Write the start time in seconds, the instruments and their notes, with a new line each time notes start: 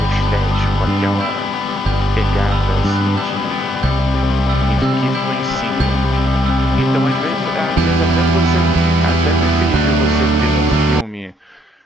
Already playing: fingered electric bass G1, clean electric guitar G3 B3 D4 E4, glockenspiel G6
0.04 distorted electric guitar G3 B3
0.11 distorted electric guitar G3 B3
0.20 distorted electric guitar G3 B3, clean electric guitar D4
0.28 distorted electric guitar G3 B3
0.35 distorted electric guitar G3 B3
0.44 distorted electric guitar G3 B3
0.51 distorted electric guitar G3 B3, glockenspiel E6
0.56 distorted electric guitar G3 B3, clean electric guitar B3
0.66 distorted electric guitar G3 B3
0.75 distorted electric guitar G3 B3
0.83 distorted electric guitar G3 B3
0.87 fingered electric bass G2, distorted electric guitar G3 B3, clean electric guitar D4
0.98 distorted electric guitar G3 B3
1.06 distorted electric guitar G3 B3
1.15 distorted electric guitar G3 B3
1.21 distorted electric guitar G3 B3, clean electric guitar E4, glockenspiel G6
1.29 distorted electric guitar G3 B3
1.38 distorted electric guitar G3 B3
1.45 distorted electric guitar G3 B3
1.53 distorted electric guitar G3 B3, clean electric guitar B3
1.60 distorted electric guitar G3 B3
1.69 distorted electric guitar G3 B3
1.76 distorted electric guitar G3 B3
1.85 fingered electric bass G1, distorted electric guitar G3 B3, clean electric guitar G3, glockenspiel G6
1.93 distorted electric guitar G3 B3
2.00 distorted electric guitar G3 B3
2.08 distorted electric guitar G3 B3
2.16 distorted electric guitar G3 B3, clean electric guitar D4
2.24 distorted electric guitar G3 B3
2.31 distorted electric guitar G3 B3
2.39 distorted electric guitar G3 B3
2.46 distorted electric guitar G3 B3
2.52 distorted electric guitar G3 B3, clean electric guitar B3, glockenspiel E6
2.62 distorted electric guitar G3 B3
2.69 distorted electric guitar G3 B3
2.76 distorted electric guitar G3 B3
2.84 fingered electric bass G2, distorted electric guitar G3 B3, clean electric guitar D4
2.92 distorted electric guitar G3 B3
2.99 distorted electric guitar G3 B3
3.07 distorted electric guitar G3 B3
3.14 distorted electric guitar G3 B3, clean electric guitar E4, glockenspiel G6
3.22 distorted electric guitar G3 B3
3.29 distorted electric guitar G3 B3
3.37 distorted electric guitar G3 B3
3.44 distorted electric guitar G3 B3
3.50 distorted electric guitar G3 B3, clean electric guitar B3
3.60 distorted electric guitar G3 B3
3.68 distorted electric guitar G3 B3
3.76 distorted electric guitar G3 B3
3.83 fingered electric bass C2, clean electric guitar C3, distorted electric guitar C3 G3, glockenspiel G6
3.91 distorted electric guitar C3 G3
3.98 distorted electric guitar C3 G3
4.06 distorted electric guitar C3 G3
4.14 distorted electric guitar C3 G3, clean electric guitar C4
4.23 distorted electric guitar C3 G3
4.30 distorted electric guitar C3 G3
4.39 distorted electric guitar C3 G3
4.46 distorted electric guitar C3 G3, clean electric guitar B3, glockenspiel E6
4.54 distorted electric guitar C3 G3
4.62 distorted electric guitar C3 G3
4.69 distorted electric guitar C3 G3
4.78 distorted electric guitar C3 G3
4.82 fingered electric bass C3, distorted electric guitar C3 G3, clean electric guitar C4
4.92 distorted electric guitar C3 G3
4.99 distorted electric guitar C3 G3
5.08 distorted electric guitar C3 G3
5.15 distorted electric guitar C3 G3, clean electric guitar E4, glockenspiel G6
5.23 distorted electric guitar C3 G3
5.33 distorted electric guitar C3 G3
5.39 distorted electric guitar C3 G3
5.47 distorted electric guitar C3 G3, clean electric guitar B3
5.55 distorted electric guitar C3 G3
5.63 distorted electric guitar C3 G3
5.71 distorted electric guitar C3 G3
5.80 fingered electric bass C2, distorted electric guitar C3 G3, clean electric guitar C3, glockenspiel G6
5.88 distorted electric guitar C3 G3
5.95 distorted electric guitar C3 G3
6.02 distorted electric guitar C3 G3
6.11 distorted electric guitar C3 G3, clean electric guitar C4
6.19 distorted electric guitar C3 G3
6.25 distorted electric guitar C3 G3
6.34 distorted electric guitar C3 G3
6.42 distorted electric guitar C3 G3
6.46 distorted electric guitar C3, clean electric guitar B3, glockenspiel E6
6.50 distorted electric guitar G3
6.55 distorted electric guitar C3 G3
6.64 distorted electric guitar C3 G3
6.71 distorted electric guitar C3 G3
6.79 fingered electric bass C3, distorted electric guitar C3, clean electric guitar C4
6.83 distorted electric guitar C3 G3
6.91 distorted electric guitar C3 G3
6.98 distorted electric guitar C3 G3
7.05 distorted electric guitar G3
7.09 distorted electric guitar C3, clean electric guitar E4, glockenspiel G6
7.14 distorted electric guitar C3 G3
7.21 distorted electric guitar C3 G3
7.28 distorted electric guitar C3 G3
7.38 distorted electric guitar C3 G3
7.45 distorted electric guitar C3 G3, clean electric guitar B3
7.53 distorted electric guitar C3 G3
7.61 distorted electric guitar C3 G3
7.68 distorted electric guitar C3 G3
7.76 fingered electric bass E2, clean electric guitar E2, distorted electric guitar E3 G3 B3 E4, glockenspiel G6
8.09 clean electric guitar G3, distorted electric guitar G3 B3 E4
8.42 distorted electric guitar E3 G3 B3 E4, clean electric guitar B3, glockenspiel E6
8.75 fingered electric bass E2, clean electric guitar E3, distorted electric guitar E3 G3 B3 E4
9.08 distorted electric guitar E3 G3 B3 E4, clean electric guitar G3, glockenspiel G6
9.40 distorted electric guitar G3 B3 E4, clean electric guitar B3
9.73 fingered electric bass D2, distorted electric guitar D3 F#3 A3 D4, clean electric guitar D3, glockenspiel F#6
10.06 distorted electric guitar F#3 A3 D4, clean electric guitar A3
10.39 distorted electric guitar D3 F#3 A3 D4, clean electric guitar D4, glockenspiel D6
10.72 fingered electric bass D2, clean electric guitar D3, distorted electric guitar D3 F#3 A3 D4